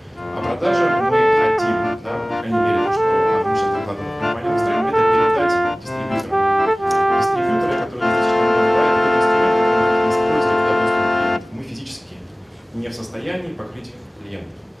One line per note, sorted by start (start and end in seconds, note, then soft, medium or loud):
0.16 0.52 F2 medium
0.41 0.52 A3 medium
0.41 0.52 C4 soft
0.41 0.52 F4 medium
0.64 1.00 C3 medium
0.64 1.02 F4 medium
0.87 0.98 A3 soft
0.87 0.99 C4 soft
0.87 0.99 F4 soft
1.00 1.10 G4 medium
1.11 1.47 D3 medium
1.11 1.60 A4 medium
1.36 1.46 A3 medium
1.36 1.46 D4 soft
1.36 1.47 F4 soft
1.58 1.94 A2 medium
1.58 1.94 F4 medium
1.82 1.93 A3 soft
1.82 1.93 D4 soft
1.82 1.93 F4 medium
2.05 2.41 A#2 medium
2.29 2.40 A#3 medium
2.29 2.40 D4 medium
2.29 2.40 F4 medium
2.52 2.88 F2 medium
2.52 2.87 F4 medium
2.76 2.87 A#3 soft
2.76 2.87 D4 soft
2.76 2.87 F4 soft
2.86 2.98 G4 medium
2.97 3.36 C3 medium
2.97 3.43 A4 medium
3.25 3.35 G3 soft
3.25 3.36 C4 soft
3.25 3.36 E4 soft
3.44 3.80 G4 medium
3.49 3.85 G2 soft
3.73 3.83 G3 soft
3.73 3.84 C4 soft
3.73 3.84 E4 soft
3.96 4.32 D3 medium
4.21 4.31 A3 medium
4.21 4.32 D4 medium
4.21 4.32 F4 medium
4.44 4.81 A2 medium
4.44 4.83 F4 medium
4.70 4.80 A3 soft
4.70 4.80 D4 soft
4.70 4.81 F4 soft
4.82 4.92 G4 medium
4.92 5.28 A#2 medium
4.92 5.40 A4 medium
5.17 5.27 A#3 soft
5.17 5.27 D4 soft
5.17 5.27 F4 medium
5.38 5.74 F2 medium
5.38 5.74 F4 medium
5.63 5.73 A#3 soft
5.63 5.73 D4 soft
5.63 5.74 F4 soft
5.85 6.21 C3 medium
6.09 6.20 G3 medium
6.09 6.20 C4 soft
6.09 6.20 E4 medium
6.32 6.70 G2 medium
6.32 6.66 G4 medium
6.57 6.69 G3 soft
6.57 6.69 C4 soft
6.57 6.69 E4 medium
6.67 6.73 A4 medium
6.79 7.24 F2 medium
6.79 7.37 G4 medium
7.10 7.22 A3 soft
7.10 7.23 C4 soft
7.10 7.23 F4 medium
7.36 7.84 C3 medium
7.36 7.84 F4 medium
7.70 7.83 A3 soft
7.70 7.83 C4 soft
7.70 7.84 F4 soft
8.00 11.36 A3 medium
8.00 11.36 C4 medium
8.00 11.36 F4 medium
8.00 11.35 A4 medium